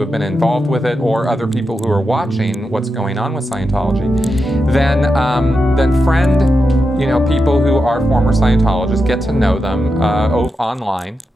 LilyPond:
\new Staff \with { instrumentName = "Pipe organ" } { \clef bass \time 4/4 \key g \major \tempo 4 = 69 << { d16 e16 d8 c16 b,16 a,8 g,16 b,16 a,8 b,4 | r16 g16 a8 b16 c'16 d'8 e'16 fis'16 e'8 d'16 c'16 b16 c'16 | d'16 e'16 d'8 c'16 b16 a8 g16 b16 a8 b4 | } \\ { r1 | <g,, g,>16 <a,, a,>16 <b,, b,>16 <c, c>16 <d, d>4 <c, c>2 | <d, d>4 <a,, a,>4 <b,, b,>8 <c, c>8 <d, d>16 <e, e>16 <d, d>16 <b,, b,>16 | } >> }